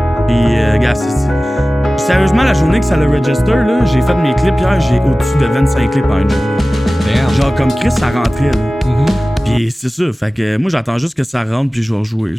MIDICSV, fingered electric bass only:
0, 0, Header, 1, 2, 480
1, 0, Start_track
1, 0, Key_signature, 4, "major"
1, 0, Tempo, 557103
1, 634, Time_signature, 4, 2, 24, 8
1, 8253, End_track
2, 0, Start_track
2, 0, Title_t, "Fingered electric bass"
2, 0, Program_c, 0, 33
2, 0, Note_on_c, 0, 28, 76
2, 111, Note_off_c, 0, 28, 0
2, 155, Note_on_c, 0, 32, 63
2, 351, Note_off_c, 0, 32, 0
2, 395, Note_on_c, 0, 37, 78
2, 789, Note_off_c, 0, 37, 0
2, 997, Note_on_c, 0, 37, 75
2, 1193, Note_off_c, 0, 37, 0
2, 1360, Note_on_c, 0, 37, 74
2, 1653, Note_off_c, 0, 37, 0
2, 1832, Note_on_c, 0, 37, 82
2, 2030, Note_off_c, 0, 37, 0
2, 2072, Note_on_c, 0, 37, 68
2, 2270, Note_off_c, 0, 37, 0
2, 2314, Note_on_c, 0, 35, 74
2, 2708, Note_off_c, 0, 35, 0
2, 2912, Note_on_c, 0, 35, 74
2, 3110, Note_off_c, 0, 35, 0
2, 3272, Note_on_c, 0, 35, 82
2, 3568, Note_off_c, 0, 35, 0
2, 3753, Note_on_c, 0, 35, 84
2, 3950, Note_off_c, 0, 35, 0
2, 3994, Note_on_c, 0, 35, 73
2, 4191, Note_off_c, 0, 35, 0
2, 4235, Note_on_c, 0, 35, 68
2, 4432, Note_off_c, 0, 35, 0
2, 4471, Note_on_c, 0, 37, 82
2, 4669, Note_off_c, 0, 37, 0
2, 4838, Note_on_c, 0, 37, 77
2, 5033, Note_off_c, 0, 37, 0
2, 5198, Note_on_c, 0, 37, 82
2, 5492, Note_off_c, 0, 37, 0
2, 5677, Note_on_c, 0, 37, 75
2, 5873, Note_off_c, 0, 37, 0
2, 5913, Note_on_c, 0, 40, 67
2, 6110, Note_off_c, 0, 40, 0
2, 6153, Note_on_c, 0, 39, 72
2, 6351, Note_off_c, 0, 39, 0
2, 6392, Note_on_c, 0, 28, 88
2, 6590, Note_off_c, 0, 28, 0
2, 6757, Note_on_c, 0, 28, 69
2, 6953, Note_off_c, 0, 28, 0
2, 7112, Note_on_c, 0, 28, 76
2, 7409, Note_off_c, 0, 28, 0
2, 7594, Note_on_c, 0, 28, 72
2, 7791, Note_off_c, 0, 28, 0
2, 7837, Note_on_c, 0, 32, 66
2, 8033, Note_off_c, 0, 32, 0
2, 8073, Note_on_c, 0, 37, 85
2, 8253, Note_off_c, 0, 37, 0
2, 8253, End_track
0, 0, End_of_file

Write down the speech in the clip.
puis, euh, gars, c'est- Sérieusement, la journée que ça le register, là, j'ai fait mes clips hier, j'ai au-dessus de 25 clips en une journée. Damn. Genre, comme Chris, ça rentrait, là. Mhm. Puis c'est ça, fait que moi, j'attends juste que ça rentre, puis je vais rejouer,